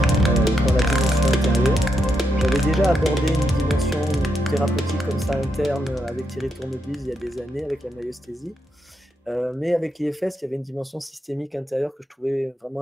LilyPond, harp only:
\new Staff \with { instrumentName = "Harp" } { \time 4/4 \key c \minor \tempo 4 = 139 g16 r8 g'16 c'16 d'16 c'16 bes16 c''16 g16 r8 g'16 c'16 d'16 c'16 | bes16 c''16 g16 r8 g'16 c'16 d'16 c'16 bes16 c16 g'16 c'16 c''16 r16 c'16 | d'16 c'16 a16 c''16 g16 r8 g'16 c'16 d'16 c'16 a16 c''16 g16 r8 | g'16 c'16 d'16 c'16 a16 c''16 g16 r8 g'16 c'16 d'16 c'16 a16 c''16 g16 |
r8 g'16 c'16 d'16 c'16 bes16 c''16 g16 r8 g'16 c'16 d'16 c'16 bes16 | c''16 g16 r8 g'16 c'16 d'16 c'16 bes16 c''16 c''16 f'16 c'16 g'16 c16 g'16 | }